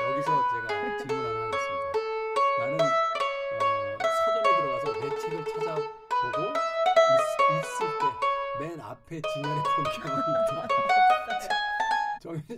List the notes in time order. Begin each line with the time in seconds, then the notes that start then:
Already playing: C#5
0.26 B4
0.69 G#4
1.09 A4
1.52 C#5
1.94 A4
2.36 C#5
2.79 E5
3.15 D5
3.20 C#5
3.60 C#5
4.00 E5 F#5
4.45 C#5
4.86 A4
4.94 A4
5.02 A4
5.11 A4
5.16 A4
5.23 A4
5.31 A4
5.38 A4
5.46 A4
5.54 A4
5.61 A4
5.68 A4
5.76 A4
6.11 B4
6.33 D#5
6.55 E5
6.86 F#5
6.96 E5
7.19 D#5
7.39 C#5
7.63 B4
7.81 A4
8.00 B4
8.22 C#5
9.24 D#5
9.44 B4
9.65 C#5
9.85 D#5
10.07 E5
10.48 D#5
10.69 C#5
10.89 F#5
11.10 D#5
11.30 F#5
11.50 G#5
11.80 A5
11.91 G#5